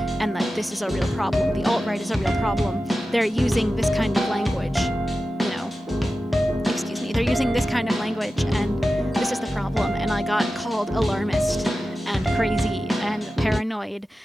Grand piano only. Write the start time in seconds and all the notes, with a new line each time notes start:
Already playing: D#3 F3 G#3 C4
0.87 D#3 F3 G#3 C4
1.48 D#3 F3 G#3 C4
2.26 C#3 F3 G#3 C4
3.36 C#3 F3 G#3 C4
3.50 D#3 G3 A#3 C4
3.98 D#3 G3 A#3 C4
4.76 D#3 F3 G#3 C4
5.87 D#3 F3 G#3 C4
6.48 D#3 F3 G#3 C4
7.26 C#3 F3 G#3 C4
8.36 C#3 F3 G#3 C4
8.50 D#3 G3 A#3 C4
8.98 D#3 G3 A#3 C4
9.76 D#3 F3 G#3 C4
10.87 D#3 F3 G#3 C4
11.48 D#3 F3 G#3 C4
12.26 C#3 F3 G#3 C4
13.36 C#3 F3 G#3 C4
13.51 D#3 G3 A#3 C4